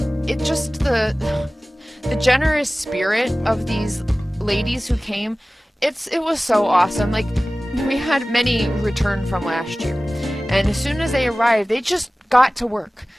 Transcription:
Already playing: grand piano A#3 D4
0.00 fingered electric bass C2, grand piano D#4 C5
0.23 closed hi-hat
0.39 fingered electric bass D2, clean electric guitar D#4 A#4 D5, closed hi-hat
0.64 closed hi-hat
0.80 fingered electric bass D#2, kick, cross-stick, closed hi-hat
1.06 fingered electric bass C2, closed hi-hat
1.21 fingered electric bass D2, clean electric guitar D#4 A#4 D5, closed hi-hat
1.47 closed hi-hat
1.62 closed hi-hat
1.88 closed hi-hat
2.03 fingered electric bass C2, clean electric guitar D#4 A#4 D5, closed hi-hat
2.28 closed hi-hat
2.45 kick, cross-stick, closed hi-hat
2.70 closed hi-hat
2.85 clean electric guitar D#4 A#4 D5, closed hi-hat
3.10 closed hi-hat
3.24 grand piano A#3 D#4 F4, closed hi-hat
3.29 fingered electric bass F1, grand piano C5
3.52 closed hi-hat
3.67 fingered electric bass A#1, clean electric guitar C4 D#4 A#4, closed hi-hat
3.92 closed hi-hat
4.08 fingered electric bass G1, kick, cross-stick, closed hi-hat
4.34 fingered electric bass A1, closed hi-hat
4.49 fingered electric bass A#1, clean electric guitar C4 D#4 A#4, closed hi-hat
4.75 closed hi-hat
4.90 kick, crash
6.51 grand piano A#3 D4 F4, string machine A#4 A#5, closed hi-hat
6.57 grand piano A#4
6.79 tonewheel organ A#2 F3, closed hi-hat
6.95 fingered electric bass A#1, tonewheel organ A3 A#3 D4, clean electric guitar D4 F4 A4, closed hi-hat
7.20 tonewheel organ A#2 F3, closed hi-hat
7.36 kick, cross-stick, closed hi-hat
7.61 tonewheel organ A#2 F3, closed hi-hat
7.77 tonewheel organ A3 A#3 D4, clean electric guitar D4 F4 A4, closed hi-hat
8.02 muted clean electric guitar stroke, closed hi-hat
8.18 closed hi-hat
8.43 fingered electric bass A1, tonewheel organ A#2 F3, closed hi-hat
8.59 fingered electric bass C2, tonewheel organ A3 A#3 D4, clean electric guitar D4 F4 A4, closed hi-hat
8.84 tonewheel organ A#2 F3, muted clean electric guitar stroke, closed hi-hat
9.00 fingered electric bass A#1, kick, cross-stick, closed hi-hat
9.25 tonewheel organ A#2 F3, closed hi-hat
9.41 tonewheel organ A3 A#3 D4, clean electric guitar D4 F4 A4, closed hi-hat
9.66 tonewheel organ A#2 F3, muted clean electric guitar stroke, closed hi-hat
9.79 grand piano A3 D4 F4, string machine C5 C6, closed hi-hat
9.84 fingered electric bass D2, grand piano C5
10.07 tonewheel organ D2 A2, closed hi-hat
10.22 tonewheel organ F3 C4 D4, clean electric guitar C4 F4 A4, closed hi-hat
10.48 fingered electric bass A#1, tonewheel organ D2 A2, closed hi-hat
10.64 fingered electric bass C2, kick, cross-stick, closed hi-hat
10.89 tonewheel organ D2 A2, closed hi-hat
11.05 tonewheel organ F3 C4 D4, clean electric guitar C4 F4 A4, closed hi-hat
11.30 muted clean electric guitar stroke, closed hi-hat
11.46 closed hi-hat

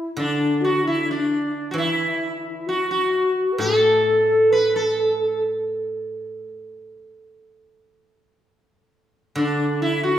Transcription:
Already playing: sitar E4, xiao E4
0.17 guzheng D3, xiao D4, sitar D4
0.61 xiao F#4, sitar F#4
0.83 xiao E4, sitar E4
1.06 xiao D4
1.11 sitar D4
1.71 guzheng E3, xiao E4, sitar F#4
1.78 sitar E4
2.67 xiao F#4, sitar F#4
2.89 xiao F#4, sitar F#4
3.52 xiao B4
3.58 guzheng A2, xiao A4, sitar A4
4.27 xiao A4
4.50 xiao B4, sitar B4
4.74 xiao A4, sitar A4
9.36 guzheng D3, xiao D4, sitar D4
9.81 xiao E4, sitar E4
10.03 sitar F#4, xiao F#4

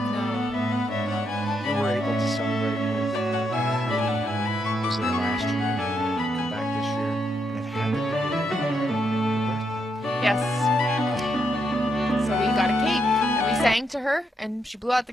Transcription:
Already playing: cello A2, viola B3, violin B4 D5
0.15 cello A2, viola B3, violin A4
0.34 viola B3, violin F#5
0.53 cello A2, viola B3, violin B4 E5
0.72 viola B3, violin F#5
0.90 cello G#2, viola D4, violin C#5 E5
1.09 viola D4, violin F#5
1.28 cello G#2, viola D4, violin B4 G#5
1.46 viola D4, violin A5
1.64 cello G#2, viola D4, violin D5 B5
1.76 violin G#5
1.83 viola D4, violin F#5
2.01 cello A2, viola C#4, violin C#5 E5
2.20 viola C#4
2.40 cello A2, viola C#4, violin A4
2.59 viola C#4
2.77 cello A2, viola C#4, violin C#5
2.96 viola C#4
3.14 cello A2, viola F#4, violin D5
3.33 violin F#5
3.52 cello B2, viola E4, violin E5 G#5
3.72 violin A5
3.89 cello A2, viola D4, violin D5 B5
4.00 violin G#5
4.08 violin F#5
4.27 cello G#2, viola E4, violin B4 G#5
4.46 violin B5
4.64 cello A2, violin C#6
4.83 violin D6
5.01 cello F#2, viola B3, violin G#4 E6
5.14 violin C#6
5.21 violin B5
5.40 cello A2, viola C#4, violin E5
5.60 violin F#5
5.78 cello F#2, viola D4, violin A4 G#5
5.97 viola C#4, violin A5
6.16 cello E2, viola B3, violin B4 B5
6.38 violin G#5
6.56 cello A2, viola C#4, violin C#5 G#5
6.96 viola C#4, violin A5
7.73 cello A2, viola A3, violin A4
7.93 cello C#3, viola C#4, violin C#5
8.12 cello D3, viola D4, violin D5
8.32 cello E3, viola E4, violin E5
8.50 cello F#3, viola F#4, violin F#5
8.60 cello D3, viola D4, violin D5
8.69 cello C#3, viola C#4, violin C#5
8.89 cello A2, viola A3, violin A4
10.04 cello B2, viola D4, violin F#4 D5
10.22 viola B3, violin D4 F#5
10.42 viola D4, violin F#4 G#5
10.60 viola B3, violin D4 A5
10.79 viola D4, violin F#4 B5
10.89 violin G#5
10.97 viola B3, violin D4 F#5
11.15 cello D2, viola D4, violin F#4 D5
11.34 viola B3, violin D4
11.53 viola D4, violin F#4
11.72 viola B3, violin D4
11.91 viola D4, violin F#4
12.09 viola B3, violin D4
12.28 viola A3, violin A4 F#5
12.46 viola B3, violin B4
12.65 viola A3, violin A4
12.84 viola B3, violin B4 G#5
13.02 viola A3, violin A4 A5
13.21 viola B3, violin B4 G#5
13.40 cello D2, viola D4, violin G#4 F#5
13.59 viola E4, violin B4 E5

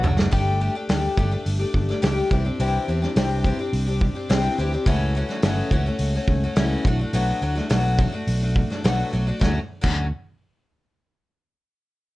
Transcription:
0.03 fingered electric bass F#1, twelve-string acoustic guitar F#3 A3 D4 F#4, floor tom
0.17 twelve-string acoustic guitar A3 D4 F#4, snare
0.31 fingered electric bass G1, twelve-string acoustic guitar G3 A3 D4 G4, kick, open hi-hat
0.60 twelve-string acoustic guitar G3 A3 D4 G4
0.75 twelve-string acoustic guitar A3 D4 G4
0.89 fingered electric bass D2, twelve-string acoustic guitar G3 A3 D4 G4, snare, open hi-hat
1.17 fingered electric bass G1, twelve-string acoustic guitar G3 A3 D4 G4, kick
1.31 twelve-string acoustic guitar A3 D4 G4
1.46 fingered electric bass G1, open hi-hat
1.59 twelve-string acoustic guitar A3 D4 G4
1.74 fingered electric bass G1, kick
1.89 twelve-string acoustic guitar A3 D4 G4, snare
2.02 fingered electric bass C#2, twelve-string acoustic guitar G3 A3 D4 G4, snare, open hi-hat
2.31 fingered electric bass C2, twelve-string acoustic guitar E3 C4 D4 G4, kick
2.44 twelve-string acoustic guitar C4 D4 G4
2.60 fingered electric bass C2, twelve-string acoustic guitar C3 E3 C4 D4 G4, open hi-hat
2.88 fingered electric bass E2, twelve-string acoustic guitar E3 C4 D4 G4
3.02 twelve-string acoustic guitar C4 D4 G4, snare
3.16 fingered electric bass C2, twelve-string acoustic guitar C3 E3 C4 D4 G4, snare, open hi-hat
3.45 twelve-string acoustic guitar E3 C4 D4 G4, kick
3.59 twelve-string acoustic guitar C4 D4 G4
3.73 fingered electric bass C2, open hi-hat
3.87 twelve-string acoustic guitar C4 D4 G4
4.01 kick
4.15 twelve-string acoustic guitar C4 D4 G4
4.29 fingered electric bass C2, twelve-string acoustic guitar C3 E3 C4 D4 G4, snare, open hi-hat
4.58 fingered electric bass D2, twelve-string acoustic guitar E3 C4 D4 G4
4.73 twelve-string acoustic guitar C4 D4 G4
4.86 fingered electric bass C#2, twelve-string acoustic guitar C#3 E3 A3 C#4 F#4, kick, open hi-hat
5.15 twelve-string acoustic guitar E3 A3 C#4 F#4
5.29 twelve-string acoustic guitar A3 C#4 F#4, snare
5.43 fingered electric bass G1, twelve-string acoustic guitar C#3 E3 A3 C#4 F#4, snare, open hi-hat
5.71 fingered electric bass C#2, twelve-string acoustic guitar E3 A3 C#4 F#4, kick
5.86 twelve-string acoustic guitar A3 C#4 F#4
5.99 fingered electric bass C#2, open hi-hat
6.16 twelve-string acoustic guitar A3 C#4 F#4
6.28 fingered electric bass C#2, kick
6.44 twelve-string acoustic guitar A3 C#4 F#4
6.56 fingered electric bass C#2, twelve-string acoustic guitar C#3 E3 A3 C#4 F#4, snare, open hi-hat
6.85 fingered electric bass B1, twelve-string acoustic guitar F#3 A3 D4 F#4, kick
6.99 twelve-string acoustic guitar A3 D4 F#4
7.13 fingered electric bass B1, twelve-string acoustic guitar B2 F#3 A3 D4 F#4, open hi-hat
7.42 fingered electric bass D2, twelve-string acoustic guitar F#3 A3 D4 F#4
7.55 twelve-string acoustic guitar A3 D4 F#4, snare
7.69 fingered electric bass B1, twelve-string acoustic guitar B2 F#3 A3 D4 F#4, snare, open hi-hat
7.98 twelve-string acoustic guitar F#3 A3 D4 F#4, kick
8.12 twelve-string acoustic guitar A3 D4 F#4
8.27 fingered electric bass B1, open hi-hat
8.42 twelve-string acoustic guitar A3 D4 F#4
8.56 kick
8.70 twelve-string acoustic guitar A3 D4 F#4, snare
8.84 fingered electric bass B1, twelve-string acoustic guitar B2 F#3 A3 D4 F#4, snare, open hi-hat
9.12 fingered electric bass B1, twelve-string acoustic guitar F#3 A3 D4 F#4
9.27 twelve-string acoustic guitar A3 D4 F#4
9.39 fingered electric bass D2, twelve-string acoustic guitar D3 F#3 A3 C#4 F#4, kick, snare
9.81 fingered electric bass D2, twelve-string acoustic guitar D3 F#3 A3 C#4 F#4, kick, crash

